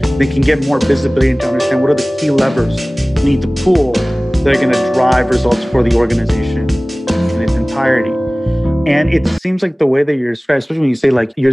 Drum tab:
HH |xxxxx-xxx-xxxxxx|x-xxx-xxxxxxx-xx|x-xxxxxx--------|
SD |----o-------o---|----o-------o---|----o----------o|
BD |o-o---o---------|o--o--o---o---o-|o-o---o---------|